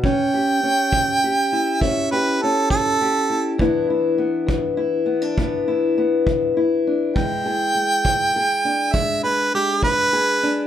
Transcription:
<<
  \new Staff \with { instrumentName = "Harmonica" } { \time 12/8 \key a \major \tempo 4. = 67 g''2. e''8 b'8 a'8 a'4. | r1. | g''2. e''8 b'8 g'8 b'4. | }
  \new Staff \with { instrumentName = "Steel-string acoustic guitar" } { \time 12/8 \key a \major << { cis'8 g'8 cis'4 g'8 e'8 cis'8 g'8 cis'4 g'8 e'8 | <e b d' e'>8 e'8 b4 e'8 b16 d'16 b8 e'8 b4 e'8 d'8 | gis8 gis'8 gis4 gis'8 d'8 gis8 gis'8 gis4 gis'8 d'8 | } \\ { a,4 r8 a,4 r8 a,4 r8 a,4 r8 | e,4 r8 e,4 r8 e,4 r8 e,4 r8 | e,4 r8 e,4 r8 e,4 r8 e,4 r8 | } >> }
  \new DrumStaff \with { instrumentName = "Drums" } \drummode { \time 12/8 bd4. bd4. bd4. bd4. | bd4. bd4. bd4. bd4. | bd4. bd4. bd4. bd4. | }
>>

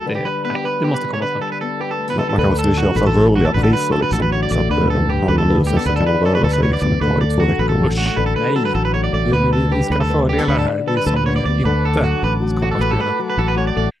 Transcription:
<<
  \new Staff \with { instrumentName = "Transistor combo organ" } { \time 12/8 \key d \major \tempo 4. = 104 r1. | r1. | r1. | r1. |
r1. | <fis'' a'' d'''>1. | }
  \new Staff \with { instrumentName = "Clean electric guitar" } { \time 12/8 \key d \major r16 g'16 b'8 b'16 g'16 b'8 g'16 b'8 cis''16 b'8 a'16 b'16 a'8 g'16 a'8 b'16 a'16 a'16 | b'8 a'8 fis'8 b'16 a'8 r16 fis'16 a'16 b'16 a'16 b'8 a'16 b'16 a'16 b'16 cis''16 d''16 d''8 | b'8 a'8 g'8 b'16 a'8 r16 g'16 a'16 b'16 a'16 b'8 a'16 b'16 a'16 b'16 cis''16 d''16 d''8 | b'8 d''8 fis'8 b'16 a'8 r16 fis'16 fis'16 b'16 a'16 b'8 a'16 b'16 a'16 b'16 cis''16 d''16 d''8 |
b'8 a'8 g'8 b'16 a'8 r16 g'16 a'16 b'16 a'16 r8 a'16 b'16 a'16 b'16 cis''16 d''16 d''8 | b'8 a'8 fis'8 b'16 r8. fis'16 a'16 b'16 a'16 b'8 r16 b'16 a'16 b'16 cis''16 d''16 d''8 | }
  \new Staff \with { instrumentName = "Steel-string acoustic guitar" } { \time 12/8 \key d \major << { b'4 b8 b'8 b8 b'8 b'4 b8 b'8 a16 b16 b'8 | a'4. a'8 fis'8 a4. fis'8 fis'8 fis'8 a8 | b'4 b'8 a'8 b'8 a16 b16 d''4 b'8 b'8 b'8 b8 | a'4 fis'8 a'8 fis'8 a8 a'4 fis'8 fis'8 fis'8 a8 |
b'4 b'8 a'8 b'8 a16 b16 d''4 b'8 b'8 b'8 b8 | a'4 fis'4 fis'8 a8 a'4 fis'8 fis'8 fis'8 a8 | } \\ { d8 g2~ g8 d8 g2~ g8 | d4 fis2 d4 fis4 a,4 | d4 g4 d4 d4 g4 d4 | d4 fis4 a,4 d4 fis4 a,4 |
d4 g4 d4 d4 g4 d4 | d4 fis4 a,4 r4 fis4 a,4 | } >> }
  \new Staff \with { instrumentName = "Fingered electric bass" } { \clef bass \time 12/8 \key d \major r1. | d,4. a,,4. a,,8 r4 a,,4 a,,8 | d,4. d,4. d,8 r4 d,4 d,8 | d,4. a,,4. a,,8 r4 a,,4 a,,8 |
d,4. d,4. d,8 r4 d,4 d,8 | d,4. a,,4. a,,8 r4 a,,4 a,,8 | }
>>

